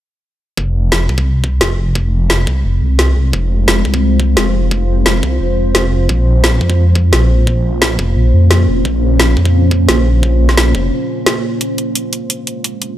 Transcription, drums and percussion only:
0.57 kick loud
0.92 snare loud
1.09 kick medium
1.18 kick loud
1.44 kick loud
1.61 snare loud
1.95 kick loud
2.30 snare loud
2.47 kick loud
2.99 snare loud
3.33 kick loud
3.68 snare loud
3.85 kick medium
3.94 kick loud
4.20 kick loud
4.37 snare loud
4.71 kick loud
5.06 snare loud
5.23 kick loud
5.75 snare loud
6.09 kick loud
6.44 snare loud
6.61 kick medium
6.70 kick loud
6.95 kick loud
7.13 snare loud
7.47 kick loud
7.82 snare loud
7.99 kick loud
8.51 snare loud
8.85 kick loud
9.20 snare loud
9.37 kick medium
9.45 kick loud
9.71 kick loud
9.89 snare loud
10.23 kick loud
10.49 kick medium
10.49 snare soft
10.57 snare loud
10.75 kick loud
11.26 snare loud
11.61 closed hi-hat medium
11.78 closed hi-hat medium
11.95 closed hi-hat loud
12.13 closed hi-hat medium
12.30 closed hi-hat medium
12.47 closed hi-hat medium
12.64 closed hi-hat medium
12.82 closed hi-hat medium

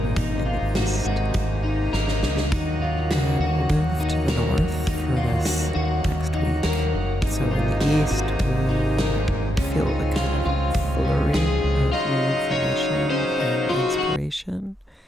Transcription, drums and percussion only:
0.16 kick medium
0.16 closed hi-hat medium
0.75 snare medium
0.75 closed hi-hat medium
1.34 kick medium
1.34 closed hi-hat medium
1.93 snare soft
2.08 snare soft
2.23 snare medium
2.37 snare medium
2.52 kick loud
2.52 closed hi-hat medium
3.11 snare medium
3.11 closed hi-hat medium
3.69 kick medium
3.69 closed hi-hat medium
4.28 snare medium
4.28 closed hi-hat medium
4.58 kick medium
4.87 kick medium
4.87 closed hi-hat medium
5.45 snare loud
5.45 closed hi-hat medium
6.04 kick medium
6.04 closed hi-hat medium
6.63 snare medium
6.63 closed hi-hat soft
7.22 kick loud
7.22 closed hi-hat medium
7.81 snare loud
7.81 closed hi-hat medium
8.39 kick medium
8.39 closed hi-hat medium
8.99 snare medium
8.99 closed hi-hat soft
9.28 kick medium
9.57 kick loud
9.57 closed hi-hat medium
10.16 snare loud
10.16 closed hi-hat medium
10.74 kick medium
10.74 closed hi-hat medium
11.34 snare loud
11.34 closed hi-hat soft

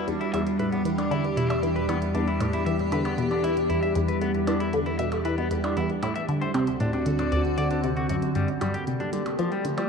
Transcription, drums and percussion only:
0.08 closed hi-hat soft
0.21 closed hi-hat soft
0.34 closed hi-hat medium
0.34 percussion blips medium
0.47 closed hi-hat soft
0.59 closed hi-hat soft
0.72 closed hi-hat soft
0.85 closed hi-hat medium
0.98 closed hi-hat soft
0.98 percussion blips soft
1.12 closed hi-hat soft
1.24 closed hi-hat soft
1.37 closed hi-hat medium
1.50 closed hi-hat soft
1.50 percussion blips medium
1.63 closed hi-hat soft
1.76 closed hi-hat soft
1.89 closed hi-hat medium
1.89 percussion blips medium
2.02 closed hi-hat soft
2.15 closed hi-hat soft
2.28 closed hi-hat soft
2.40 closed hi-hat medium
2.40 percussion blips medium
2.53 closed hi-hat soft
2.67 closed hi-hat soft
2.79 closed hi-hat soft
2.92 closed hi-hat medium
3.05 closed hi-hat soft
3.05 percussion blips soft
3.18 closed hi-hat soft
3.31 closed hi-hat soft
3.44 closed hi-hat medium
3.57 closed hi-hat soft
3.70 closed hi-hat soft
3.83 closed hi-hat soft
3.95 closed hi-hat medium
4.08 closed hi-hat soft
4.21 closed hi-hat soft
4.35 closed hi-hat soft
4.47 closed hi-hat medium
4.47 percussion blips medium
4.60 closed hi-hat soft
4.73 closed hi-hat soft
4.86 closed hi-hat soft
4.99 closed hi-hat medium
5.12 closed hi-hat soft
5.12 percussion blips soft
5.25 closed hi-hat soft
5.38 closed hi-hat soft
5.51 closed hi-hat medium
5.64 closed hi-hat soft
5.64 percussion blips medium
5.77 closed hi-hat soft
5.90 closed hi-hat soft
6.03 closed hi-hat medium
6.03 percussion blips medium
6.16 closed hi-hat soft
6.29 closed hi-hat soft
6.42 closed hi-hat soft
6.54 closed hi-hat medium
6.54 percussion blips medium
6.67 closed hi-hat soft
6.80 closed hi-hat soft
6.93 closed hi-hat soft
7.06 closed hi-hat medium
7.19 closed hi-hat soft
7.19 percussion blips medium
7.32 closed hi-hat soft
7.45 closed hi-hat soft
7.58 closed hi-hat medium
7.71 closed hi-hat soft
7.84 closed hi-hat soft
7.97 closed hi-hat soft
8.09 closed hi-hat medium
8.22 closed hi-hat soft
8.35 closed hi-hat medium
8.48 closed hi-hat soft
8.61 closed hi-hat medium
8.61 percussion blips medium
8.74 closed hi-hat medium
8.87 closed hi-hat soft
9.00 closed hi-hat soft
9.13 closed hi-hat medium
9.26 closed hi-hat soft
9.26 percussion blips medium
9.39 closed hi-hat medium
9.52 closed hi-hat soft
9.65 closed hi-hat medium
9.78 closed hi-hat soft
9.78 percussion blips medium

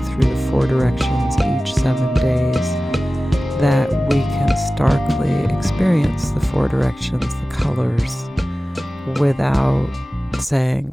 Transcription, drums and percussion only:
0.04 shaker medium
0.22 kick loud
0.22 ride medium
0.22 shaker medium
0.40 shaker medium
0.61 ride soft
0.61 shaker medium
0.80 shaker medium
1.00 cross-stick loud
1.00 ride medium
1.00 shaker medium
1.19 shaker soft
1.38 kick medium
1.38 cross-stick loud
1.38 ride soft
1.38 shaker medium
1.59 shaker soft
1.77 kick loud
1.77 ride medium
1.77 shaker medium
1.97 shaker medium
2.15 kick loud
2.15 cross-stick loud
2.15 ride soft
2.15 shaker medium
2.36 shaker medium
2.53 cross-stick medium
2.53 ride medium
2.53 shaker medium
2.75 shaker medium
2.94 cross-stick loud
2.94 ride soft
2.94 shaker medium
3.14 shaker soft
3.32 kick loud
3.32 ride medium
3.32 shaker medium
3.50 shaker medium
3.71 ride soft
3.71 shaker medium
3.90 shaker medium
4.11 cross-stick loud
4.11 ride medium
4.11 shaker medium
4.29 shaker medium
4.48 kick medium
4.48 cross-stick loud
4.48 ride medium
4.48 shaker medium
4.69 shaker soft
4.87 kick loud
4.87 snare medium
5.09 snare medium
5.46 high tom medium
5.65 mid tom medium
6.04 floor tom loud
6.23 floor tom medium
6.43 kick loud
6.43 closed hi-hat medium
6.82 closed hi-hat soft
7.22 cross-stick medium
7.22 closed hi-hat medium
7.59 kick medium
7.59 cross-stick medium
7.59 closed hi-hat medium
7.98 kick medium
7.98 closed hi-hat medium
8.37 kick medium
8.37 cross-stick medium
8.37 closed hi-hat soft
8.75 cross-stick medium
8.75 closed hi-hat medium
9.15 cross-stick medium
9.15 closed hi-hat soft
9.54 kick loud
9.54 closed hi-hat medium
9.94 closed hi-hat soft
10.33 cross-stick medium
10.33 closed hi-hat medium

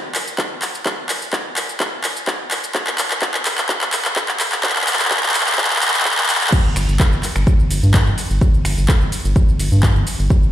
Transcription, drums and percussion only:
0.15 clap medium
0.15 open hi-hat loud
0.15 shaker medium
0.27 shaker soft
0.38 kick loud
0.38 clap medium
0.38 shaker soft
0.62 clap medium
0.62 open hi-hat medium
0.62 shaker medium
0.75 shaker soft
0.86 kick loud
0.86 clap medium
0.86 shaker soft
1.09 clap medium
1.09 open hi-hat loud
1.09 shaker medium
1.22 shaker soft
1.33 kick loud
1.33 clap medium
1.33 shaker soft
1.56 clap medium
1.56 open hi-hat medium
1.56 shaker medium
1.69 shaker soft
1.80 kick loud
1.80 clap medium
1.80 shaker soft
2.04 clap medium
2.04 open hi-hat loud
2.04 shaker medium
2.16 shaker soft
2.27 kick loud
2.27 clap medium
2.27 shaker soft
2.51 clap medium
2.51 open hi-hat medium
2.51 shaker medium
2.64 shaker soft
2.75 kick loud
2.75 clap medium
2.75 shaker soft
2.87 clap medium
2.98 clap medium
2.98 open hi-hat loud
2.98 shaker medium
3.11 clap medium
3.11 shaker soft
3.22 kick loud
3.22 clap medium
3.22 shaker soft
3.34 clap medium
3.45 clap loud
3.45 open hi-hat medium
3.45 shaker medium
3.58 clap medium
3.58 shaker soft
3.69 kick loud
3.69 clap loud
3.69 shaker soft
3.81 clap medium
3.93 clap medium
3.93 open hi-hat loud
3.93 shaker medium
4.05 clap medium
4.05 shaker soft
4.16 kick loud
4.16 clap loud
4.16 shaker soft
4.28 clap medium
4.40 clap loud
4.40 open hi-hat medium
4.40 shaker medium
4.52 clap medium
4.52 shaker soft
4.63 kick loud
4.63 clap loud
4.63 shaker soft
4.69 clap medium
4.76 clap medium
4.81 clap medium
4.87 clap loud
4.87 open hi-hat loud
4.87 shaker medium
4.93 clap medium
4.99 clap loud
4.99 shaker soft
5.05 clap medium
5.11 kick loud
5.11 clap loud
5.11 shaker soft
5.17 clap medium
5.23 clap loud
5.29 clap medium
5.34 clap loud
5.34 open hi-hat loud
5.34 shaker medium
5.40 clap medium
5.47 clap loud
5.47 shaker soft
5.52 clap loud
5.58 kick loud
5.58 clap loud
5.58 shaker soft
5.64 clap loud
5.70 clap loud
5.76 clap loud
5.82 clap loud
5.82 open hi-hat loud
5.82 shaker medium
5.88 clap loud
5.94 clap loud
5.94 shaker soft
6.00 clap loud
6.05 kick loud
6.05 clap loud
6.05 shaker soft
6.11 clap loud
6.17 clap loud
6.23 clap loud
6.29 clap loud
6.29 open hi-hat medium
6.29 shaker medium
6.35 clap loud
6.41 clap medium
6.41 shaker soft
6.47 clap loud
6.52 kick loud
6.52 crash loud
6.52 shaker soft
6.65 shaker soft
6.76 finger snap medium
6.76 open hi-hat loud
6.76 ride medium
6.76 shaker medium
6.89 shaker soft
7.00 kick loud
7.00 clap loud
7.00 shaker soft
7.13 shaker soft
7.23 clap soft
7.23 open hi-hat loud
7.23 ride medium
7.23 shaker medium
7.36 finger snap medium
7.36 shaker soft
7.47 kick loud
7.47 shaker soft
7.60 shaker soft
7.71 open hi-hat loud
7.71 ride medium
7.71 shaker medium
7.83 shaker soft
7.94 kick loud
7.94 clap loud
7.94 shaker soft
8.07 shaker soft
8.18 open hi-hat loud
8.18 ride medium
8.18 shaker medium
8.31 shaker soft
8.41 kick loud
8.41 shaker soft
8.54 shaker soft
8.65 finger snap medium
8.65 open hi-hat loud
8.65 ride medium
8.65 shaker medium
8.78 shaker soft
8.88 kick loud
8.88 clap loud
8.88 shaker soft
9.01 shaker soft
9.12 open hi-hat loud
9.12 ride medium
9.12 shaker medium
9.25 shaker soft
9.36 kick loud
9.36 shaker soft
9.49 shaker soft
9.60 open hi-hat loud
9.60 ride medium
9.60 shaker medium
9.72 shaker soft
9.83 kick loud
9.83 clap loud
9.83 shaker soft
9.96 shaker soft
10.07 open hi-hat loud
10.07 ride medium
10.07 shaker medium
10.20 shaker soft
10.30 kick loud
10.30 shaker soft
10.43 shaker soft

